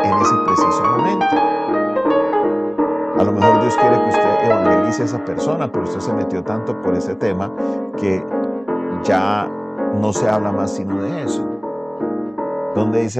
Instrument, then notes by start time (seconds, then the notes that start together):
upright piano
Already playing: D#1 D#2
0.00 G#5
0.12 C6
0.20 A#2 G#3 A#3 D#4 D6
0.25 D#6
0.48 C#6
0.58 D#1 D#2 C6
0.84 C#6
0.94 A#2 G#3 A#3 D#4
0.99 A#5
1.21 G5
1.32 D#1 D#2
1.36 G#5
1.67 A#2 G#3 A#3 D#4
1.74 D#5
1.96 C5
2.05 D#1 D#2
2.10 C#5
2.33 G#4
2.43 A#2 G#3 A#3 D#4
2.78 D#1 D#2
3.14 A#2 G#3 A#3 D#4
3.42 A#4 D#5 A#5
3.52 D#1 D#2
3.78 G#4 D#5 G#5
3.88 A#2 G#3 A#3 D#4
4.14 G#4 D#5 G#5
4.25 D#1
4.50 E4 E5
4.61 A#2 G#3 A#3 D#4
4.65 D#4 G#4 A#4 D#5
5.00 A#1
5.37 G#3 A#3 C4 C#4
5.74 F1 F2
6.10 G#3 A#3 C4 C#4
6.46 F1
6.84 G#3 A#3 C4 C#4
7.20 F1
7.57 G#3 A#3 C4 C#4
7.93 F1
8.31 G#3 A#3 C4 C#4
8.68 F1 F2
9.05 G#3 A#3 C4 C#4
9.41 F1
9.78 G#3 A#3 C4 C#4
10.15 F1 F2
10.52 G#3 A#3 C4 C#4
10.90 A#1
11.26 A#2 G#3 A#3 D#4
11.63 D#1
12.00 A#2 G#3 A#3 D#4
12.38 D#1
12.75 A#2 G#3 A#3 D#4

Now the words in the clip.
en ese preciso momento. A lo mejor Dios quiere que usted evangelice a esa persona, pero usted se metió tanto por ese tema que ya no se habla más sino de eso. ¿Dónde dice